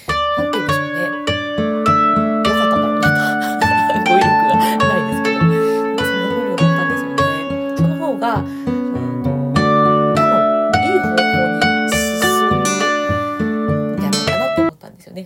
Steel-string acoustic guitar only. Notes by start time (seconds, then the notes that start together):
0.08 D2
0.38 D4
0.68 D3
1.28 A2
1.58 A3
1.87 D3 D4
2.16 A3
2.45 D2
2.76 D4
3.05 D3
3.63 A2
3.94 A3
4.23 D3 D4
4.53 A3
4.82 C#3
5.12 C#4
5.41 E3
6.00 C#3
6.30 B3
6.60 E3 C#4
6.90 B3
7.20 C#3
7.50 C#4
7.78 E3
8.35 C#3
8.67 B3
8.95 B2
9.25 C#3
9.54 D2 D3 A3 D4 F#4
9.85 F#4
10.14 D3 D4
10.73 A2
11.03 A3
11.33 D3 D4
11.63 A3
11.93 D2
12.23 F#4
12.51 D3 B3
12.65 D4
13.09 A2
13.39 A3
13.68 D3 D4
13.97 G3
14.12 A3
14.27 C#3
14.57 E4